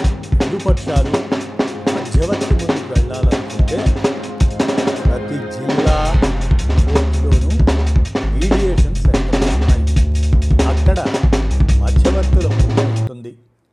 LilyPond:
<<
  \new Staff \with { instrumentName = "Sub bass" } { \clef bass \time 4/4 \key f \dorian \tempo 4 = 165 r1 | r1 | r1 | r1 |
f,,2 d,2~ | d,2 r8 aes,,4 f,,8 | f,,2 d,2~ | d,2 r8. aes,,8. c,8 |
c,2 a,2 | }
  \new DrumStaff \with { instrumentName = "Drums" } \drummode { \time 4/4 <hh bd>8 hh16 bd16 <hh sn>8 hh16 bd16 hh16 sn16 <hh bd>16 sn16 <hh sn>8 sn16 hh16 | r16 sn16 hh8 <hh sn>16 sn16 hh16 bd16 hh16 sn16 <hh sn>16 bd16 hh16 sn16 hh8 | <hh bd>8 hh16 bd16 <hh sn>8 hh16 bd16 hh16 sn16 <hh bd>16 sn16 <hh sn>8 hh8 | <hh bd>16 hh16 <hh sn>16 <hh sn>16 <hh sn>16 <hh sn>16 hh16 bd16 r4 r8 sn16 sn16 |
<cymc hh bd>8 hh16 bd16 <hh sn>8 hh16 bd16 hh16 sn16 <hh bd>16 sn16 <hh sn>8 hh8 | <hh bd>16 hh16 hh16 bd16 <hh sn>16 sn16 hh16 bd16 hh16 sn8. hh16 sn16 hh8 | <hh bd>8 hh16 bd16 <hh sn>8 <hh sn>16 <hh sn>32 <hh sn>32 hh16 sn16 <hh bd>8 hh16 <hh bd>8 hh16 | hh16 bd16 hh16 bd16 <hh sn>16 sn16 hh16 bd16 hh16 sn16 <hh sn>16 bd16 <hh sn>8 hh16 bd16 |
<hh bd>8 hh16 bd16 <hh sn>8 hh16 bd16 hh16 sn16 <hh bd>16 sn16 <hh sn>8 hh8 | }
>>